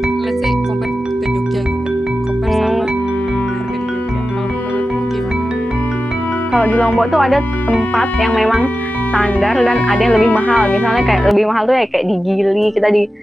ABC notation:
X:1
M:7/4
L:1/8
Q:1/4=148
K:Em
V:1 name="Marimba"
B, B B, G B, G B, G B, G B, G B, G | B, G B, F B, F B, G B, G B, G B, A | B, F B, F B, F B, F B, F B, F B, A | B, G B, F B, F B, G B, G B, G B, A |]
V:2 name="Viola"
z12 z2 | G,4 B,2 A, G, B,2 B,2 A, B, | D2 E2 D2 B,2 D2 F4 | G4 F4 E G3 F E |]
V:3 name="Upright bass" clef=bass
E,,2 B,,,2 E,,2 B,,,2 E,,2 B,,,2 E,,2 | E,,2 B,,,2 E,,2 B,,,2 E,,2 B,,,2 E,,2 | B,,,2 F,,2 B,,,2 F,,2 B,,,2 F,,2 D,,2 | E,,2 B,,,2 E,,2 B,,,2 E,,2 B,,,2 C,,2 |]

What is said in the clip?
let's say compare ke Jogja gitu. Compare Hmm. sama harga di Jogja. Kalau menurutmu gimana? kalau di Lombok tuh ada tempat yang memang standar dan ada yang lebih mahal. Misalnya kayak lebih mahal tuh ya kayak di Gili, kita di